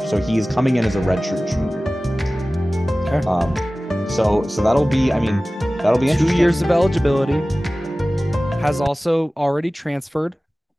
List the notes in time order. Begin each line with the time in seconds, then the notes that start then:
Already playing: D3 D#3 F3 G3 D4 D#4 F4 G4 A#4 C5 D#5
0.00 shaker
0.15 A#3, kick, shaker
0.34 shaker
0.49 high conga
0.68 shaker
0.83 G4, kick, clap, shaker
1.02 G1 F4, shaker
1.15 G3 D4 D#4 F4 A#4 D#5
1.36 D#4, shaker
1.48 F1 A3 C4 D#4, kick, closed hi-hat, shaker
1.53 F4 G4
1.71 shaker
1.85 D5, low conga
2.04 C2, closed hi-hat, shaker
2.20 A4, kick, clap, closed hi-hat, shaker
2.38 D#4, shaker
2.54 F2, closed hi-hat
2.72 A4, closed hi-hat, shaker
2.88 A3 C5, kick, closed hi-hat, shaker
3.07 D#2, high conga, low woodblock, shaker
3.22 closed hi-hat, high conga
3.41 F1, closed hi-hat, high conga, low woodblock, shaker
3.56 A4, kick, clap, closed hi-hat, shaker
3.75 D#4, shaker
3.89 G2 F3 G3 A#3 D4 F4 A4 D5 A5
4.09 A4, closed hi-hat, high conga, shaker
4.21 G3 A3 D4, kick, closed hi-hat, shaker
4.26 F4 A5
4.44 shaker
4.59 C5, high conga, low conga
4.77 D2, closed hi-hat, shaker
4.92 A4, kick, clap, closed hi-hat, shaker
5.11 D4, low woodblock, shaker
5.26 G2, closed hi-hat
5.45 A4, closed hi-hat, shaker
5.60 A3 A#4, kick, closed hi-hat, shaker
5.79 low woodblock, shaker
5.95 closed hi-hat, high conga
6.13 D2, closed hi-hat, shaker
6.29 A4, kick, clap, closed hi-hat, shaker
6.47 D4, shaker
6.61 G3 A#3 D4 F4 G4 A4
6.82 G1 A4, closed hi-hat, shaker
6.94 C2 D#3 F3 G3 A#3 D4 F4 C5, kick, closed hi-hat, shaker
6.99 F4 A#4
7.17 shaker
7.31 A#4, low conga
7.50 G1, closed hi-hat, shaker
7.65 G4, kick, clap, closed hi-hat, shaker
7.84 D4, shaker
7.99 G1 A#4, closed hi-hat
8.18 G4, closed hi-hat, shaker
8.33 A#3 C5, kick, closed hi-hat, shaker
8.52 A#1, high conga, low woodblock, shaker
8.67 closed hi-hat, high conga